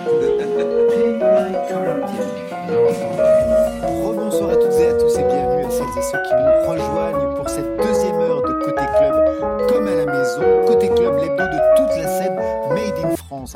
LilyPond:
<<
  \new Staff \with { instrumentName = "Vibraphone" } { \time 4/4 \key fis \major \tempo 4 = 182 bes'8 aes'4. ais'4 cis''8 dis''8 | eis''8 cis''4. r2 | ais'8 cis''4 dis''4. eis''8 cis''8~ | cis''4 b'8 ais'2 b'8~ |
b'4. r8 cis''8 eis''8 dis''4 | cis''4 cis''2~ cis''8 b'8~ | b'4. r8 cis''8 eis''8 dis''4 | cis''4 b'2~ b'8 ais'8~ |
ais'4. r8 cis''8 eis''8 dis''4 | cis''4 cis''2~ cis''8 r8 | }
  \new Staff \with { instrumentName = "Grand piano" } { \time 4/4 \key fis \major <f f' f''>4 <f f' f''>8 <bes bes' cis''>4 <ais ais' cis''>4 <fis fis' fis''>8~ | <fis fis' fis''>8 <b b' dis''>8 <fis fis' fis''>8 <b b' d''>8 <g g' g''>8 <b b' d''>4 <f f' f''>8 | <eis eis' eis''>4 <eis eis' eis''>8 <ais ais' cis''>4 <ais ais' cis''>4 <e e' e''>8~ | <e e' e''>8 <gis gis' b'>8 <e e' e''>8 <ais ais' d''>8 <fis fis' fis''>8 <ais ais' d''>4 <fis fis' fis''>8 |
<fis fis' fis''>4 <ais ais' ais''>8 <b b' b''>4 <fis' fis'' fis'''>4 <e' e'' e'''>8~ | <e' e'' e'''>8 <gis gis' gis''>4 <cis' cis'' cis'''>4 <e' e'' e'''>4 <gis gis' gis''>8 | <gis gis' gis''>4 <b b' b''>8 <dis' dis'' dis'''>4 <gis' gis'' gis'''>4 <dis' dis'' dis'''>8~ | <dis' dis'' dis'''>8 <gis gis' gis''>4 <d' d'' d'''>4 <eis' eis'' eis'''>4 <fis fis' fis''>8 |
<fis fis' fis''>4 <ais ais' ais''>8 <cis' cis'' cis'''>4 <fis' fis'' fis'''>4 <cis' cis'' cis'''>8~ | <cis' cis'' cis'''>8 <fis fis' fis''>4 <a a' a''>4 <b b' b''>4 <e e' e''>8 | }
>>